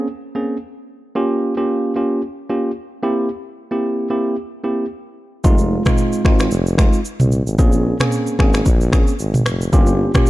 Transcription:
0.35 A#3 C4 C#4 G#4
1.15 A#3 C#4 F4 G4
1.57 A#3 C#4 F4 G4
1.96 A#3 C#4 F4 G4
2.49 A#3 C#4 F4 G4
3.03 A#3 C4 E4 G4
3.71 A#3 C4 E4 G4
4.10 A#3 C4 E4 G4
4.64 A#3 C4 E4 G4
5.44 F1 G#3 C4 D#4 F4, kick, shaker
5.58 shaker
5.86 G#3 C4 D#4 F4, finger snap, kick, cross-stick, mid tom, shaker
5.98 shaker
6.13 shaker
6.24 G#1 G#3 C4 D#4 F4, finger snap, kick, cross-stick
6.39 finger snap, cross-stick, shaker
6.51 F1, shaker
6.67 shaker
6.78 G#3 C4 D#4 F4, finger snap, kick, cross-stick, shaker
6.93 shaker
7.05 shaker
7.20 C2, mid tom, shaker
7.32 shaker
7.47 G#1, shaker
7.58 A#1 A#3 C4 C#4 G#4, kick, shaker
7.72 shaker
8.00 A#3 C4 C#4 G#4, finger snap, cross-stick, mid tom, shaker
8.12 shaker
8.27 shaker
8.39 G#1 A#3 C4 C#4 G#4, finger snap, kick, cross-stick
8.54 finger snap, cross-stick, shaker
8.66 A#1, kick, shaker
8.81 shaker
8.92 A#3 C4 C#4 G#4, finger snap, kick, cross-stick, shaker
9.07 shaker
9.19 G#1, shaker
9.34 mid tom, shaker
9.46 F1, finger snap, cross-stick, shaker
9.61 shaker
9.73 G1 A#3 C#4 F4 G4, kick, shaker
9.87 shaker
10.14 A#3 C#4 F4 G4, finger snap, kick, cross-stick, mid tom, shaker
10.26 shaker

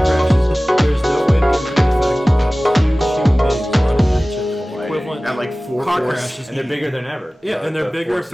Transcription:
Already playing: D#2 D#4 F#4 A#4 C#5 D#5 F#5 C#6
0.05 snare, open hi-hat, tambourine, shaker
0.19 snare, closed hi-hat, tambourine, high woodblock, shaker
0.30 C#4 F#4 G#4 B4 C#5 F#5, kick, closed hi-hat, tambourine, shaker
0.36 G#4
0.44 tambourine, shaker
0.55 open hi-hat, tambourine, shaker
0.68 F#4 G#4 B4 C#5 F#5, closed hi-hat, tambourine, high woodblock, shaker
0.75 D#5, clap
0.79 kick, closed hi-hat, tambourine, shaker
0.93 tambourine
1.04 F#4 G#4 B4 C#5 F#5, open hi-hat, tambourine, shaker
1.18 closed hi-hat, tambourine, shaker
1.28 kick, closed hi-hat, tambourine, shaker
1.42 F#4 G#4 B4 C#5 F5, tambourine
1.53 open hi-hat, tambourine, shaker
1.66 clap, closed hi-hat, tambourine, shaker
1.77 F#4 G#4 B4 C#5 F#5, kick, clap, closed hi-hat, tambourine, shaker
1.91 closed hi-hat, tambourine
2.02 open hi-hat, tambourine, shaker
2.16 closed hi-hat, tambourine, shaker
2.27 G#4 A#4 B4 D#5 F#5, kick, closed hi-hat, tambourine, shaker
2.40 clap, closed hi-hat, tambourine, shaker
2.52 open hi-hat, tambourine, shaker
2.65 G#4 A#4 B4 D#5 F#5, closed hi-hat, tambourine, high woodblock, shaker
2.76 kick, clap, closed hi-hat, tambourine, shaker
2.90 tambourine
3.01 G#4 A#4 B4 D#5 F#5, open hi-hat, tambourine, shaker
3.14 closed hi-hat, tambourine, shaker
3.25 kick, closed hi-hat, tambourine, shaker
3.38 G#4 A#4 B4 D#5 F5, closed hi-hat, tambourine, high woodblock
3.50 open hi-hat, tambourine, shaker
3.63 closed hi-hat, tambourine, shaker
3.74 G#4 A#4 B4 D#5 F#5, kick, clap, closed hi-hat, tambourine, shaker
3.88 closed hi-hat, tambourine
3.99 D#2 D#4 F#4 A#4 C#5 D#5 F#5, kick, crash, tambourine
4.07 A#4
4.13 tambourine
4.40 F5

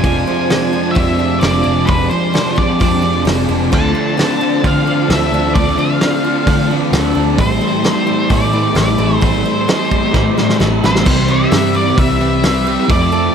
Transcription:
Already playing: C4 D4 F4 G#4 C5 D5 G#5
0.00 F1 F2 C3 G#5, kick, open hi-hat
0.04 C3 F3 G#3 D4
0.26 C3 F3 G#3 C4 D4
0.31 F3
0.50 F2 C3 F3 G#3 D4, snare, open hi-hat
0.72 C3 F3
0.91 C4 E5
0.96 F2 C3 F3 G#3 D4, kick, open hi-hat
1.19 C3 F3 G#3 D4
1.40 F1 F2 C3 G#4 D5, snare, open hi-hat
1.44 F3 G#3 D4
1.65 F1 F3 G#3 D4
1.86 F1 F2 C3 F3 B4, kick, open hi-hat
1.90 C3 F3 G#3 D4
2.10 C3 F3 G#3 C4 D4 C5
2.14 F3
2.33 F2 C3 F3 D4, snare, open hi-hat
2.38 G#3 D4
2.56 C3 F3 D5, kick
2.79 F2 C3 F3 G#3 C4, kick, open hi-hat
2.84 D4
3.02 C3 F3 G#3 D4
3.08 F3
3.24 F1 F2 C3 F3 G#4, snare, open hi-hat
3.29 G#3 D4
3.48 F1 F3 G#3 D4
3.71 D2 D3 F3 A3 C4 D4 A4 D5 A5, kick, crash
3.94 A3 D4 A4
3.98 C4
4.17 D3 F3 A3 C4 D4, snare, open hi-hat
4.21 D4 A4
4.39 F3 A3 D4
4.62 D3 F3 A3 C4 D4, kick, open hi-hat
4.66 D4 A4 F5
4.85 A3 D4 A4
4.90 C4
5.08 D2 D3 F3 A3 C4 D4 E5, snare, open hi-hat
5.13 A4
5.30 D2 C4 D4 A4
5.54 D2 D3 F3 A3 C4 D4 A4 D5, kick, open hi-hat
5.77 A3 D4 A4 F5
5.81 C4
6.01 D3 F3 A3 C4 D4 A4, snare, open hi-hat
6.24 F3 A3 D4
6.46 D3 F3 A3 C4 D4 A4, kick, open hi-hat
6.69 A3 C4 D4 A4
6.92 D2 D3 F3 A3 C4 D4 A4, snare, open hi-hat
7.14 D2 C4 D4 A4
7.37 A1 A2 E3 G3 A3 C4 E4 G4 A4 C5 E5, kick, open hi-hat
7.61 E3 G3 A3 C4 E4 A4
7.83 A2 E3 G3 A3 C4 E4 A4, snare, open hi-hat
8.07 E3 G3 A3
8.29 A2 E3 G3 A3 C4 E4, kick, open hi-hat
8.33 A4 D5
8.52 E3 A3 C4 E4 A4
8.56 G3
8.75 A1 A2 E3 G3 A3 C4 E4 A4 D5, snare, open hi-hat
8.80 A4
8.98 A1 C4 E4 A4
9.03 G3
9.21 A1 A2 E3 G3 A3 C4 E4 C5 D5, kick, open hi-hat
9.25 A4
9.44 E3 A3 C4 E4 A4
9.48 G3
9.67 A2 E3 G3 A3 C4 E4 A4, snare, open hi-hat
9.91 E3 G3 A3, kick
10.13 A2 E3 G3 A3 C4 E4 A4, kick, snare
10.36 E3 G3 A3 C4 E4 A4, snare
10.49 snare
10.59 A1 A2 E3 G3 A3 C4 E4 A4, snare
10.81 A1 G3 C4 E4 A4, snare
10.86 C5
10.96 snare
11.05 C2 C3 E3 G3 C4 E4 B4, kick, crash
11.28 G3 C4 G4 E5
11.50 G2 C3 G3 C4 E4 B4, snare, open hi-hat
11.74 G3 C4 D5
11.95 C2 C3 E3 G3 C4 E4 B4, kick, open hi-hat
11.99 C4 E5
12.19 G3 C4 E4 B4
12.43 C3 G3 C4 E4 B4, snare, open hi-hat
12.65 G3 C4 G4
12.88 F2 C3 F3 A3 C4 E4 A4 D5, kick, open hi-hat
13.11 C3 F3 A4

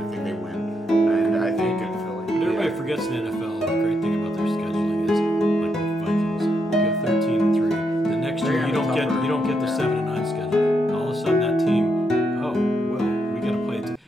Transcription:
Already playing: A2 G#3 A4
0.16 G#3 C#4
0.53 G#3
0.88 G#3 C#4 E4
1.24 G#3
1.58 F#2 F#4
1.93 A3
2.28 A3 E4 A4
2.63 A3
2.97 A3 E4 B4
3.33 A3
3.61 D#5
3.67 E3 C#5
4.02 G#3
4.38 G#3 E4
4.73 G#3
5.08 G#3 E4 G#4
5.41 G#3
5.74 E3 B4
6.06 G#3
6.39 G#3 E4
6.72 G#3 D#5
7.06 G#3 E4 C#5
7.40 G#3
7.71 E3 B4
8.05 A3
8.41 A3 C4
8.75 A3 A4
9.09 A3 C4
9.44 A3
9.79 D#3 F#4
10.16 A3
10.52 A3 B3 G#4
10.89 A3
11.26 E3 F#4
11.67 G#3
12.10 B2 F#4
12.55 G#3
12.99 G#3 B3 E4
13.42 G#3
13.83 B2

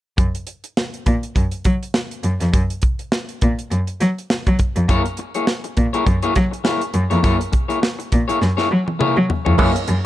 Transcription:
0.18 F#2, kick, closed hi-hat
0.35 closed hi-hat
0.47 closed hi-hat
0.64 closed hi-hat
0.77 snare
0.94 closed hi-hat
1.06 A#2, kick, closed hi-hat
1.23 closed hi-hat
1.36 F#2, kick, closed hi-hat
1.51 closed hi-hat
1.64 F#3, kick, closed hi-hat
1.83 closed hi-hat
1.94 snare
2.11 closed hi-hat
2.23 F#2, closed hi-hat
2.40 F2, snare, closed hi-hat
2.54 F#2, kick, closed hi-hat
2.70 closed hi-hat
2.82 kick, closed hi-hat
2.99 closed hi-hat
3.12 snare
3.29 closed hi-hat
3.41 A#2, kick, closed hi-hat
3.59 closed hi-hat
3.71 F#2, closed hi-hat
3.87 closed hi-hat
4.00 F#3, snare, closed hi-hat
4.18 closed hi-hat
4.30 snare
4.46 F#3, kick, closed hi-hat
4.59 kick, closed hi-hat
4.76 F2, closed hi-hat
4.89 F#2 A#3 E4 G#4 C#5, kick, closed hi-hat
5.05 muted clean electric guitar stroke, closed hi-hat
5.17 muted clean electric guitar stroke, closed hi-hat
5.34 A#3 E4 G#4 C#5, closed hi-hat
5.47 muted clean electric guitar stroke, snare
5.64 muted clean electric guitar stroke, closed hi-hat
5.77 A#2, kick, closed hi-hat
5.93 A#3 E4 G#4 C#5, closed hi-hat
6.06 F#2, muted clean electric guitar stroke, kick, closed hi-hat
6.22 A#3 E4 G#4 C#5, closed hi-hat
6.35 F#3, muted clean electric guitar stroke, kick, snare, closed hi-hat
6.51 muted clean electric guitar stroke, closed hi-hat
6.64 A#3 E4 G#4 C#5, snare
6.81 closed hi-hat
6.94 F#2, muted clean electric guitar stroke, closed hi-hat
7.10 F2 A#3 E4 G#4 C#5, closed hi-hat
7.23 F#2 A#3 E4 G#4 C#5, kick, closed hi-hat
7.40 muted clean electric guitar stroke, closed hi-hat
7.52 muted clean electric guitar stroke, kick, closed hi-hat
7.68 A#3 E4 G#4 C#5, closed hi-hat
7.82 muted clean electric guitar stroke, snare
7.99 muted clean electric guitar stroke, closed hi-hat
8.12 A#2, kick, closed hi-hat
8.28 A#3 E4 G#4 C#5, closed hi-hat
8.41 F#2, muted clean electric guitar stroke, snare
8.57 A#3 E4 G#4 C#5, snare
8.70 F#3, muted clean electric guitar stroke
8.87 muted clean electric guitar stroke, high tom
8.99 A#3 E4 G#4 C#5, mid tom
9.17 F#3
9.29 muted clean electric guitar stroke, floor tom
9.45 F2 A#3 E4 G#4 C#5, floor tom
9.58 F#2 E3 G#3 A#3 C#4 E4 G#4 C#5, kick, crash, muted conga
9.74 muted clean electric guitar stroke, closed hi-hat
9.88 F#2, muted clean electric guitar stroke, closed hi-hat

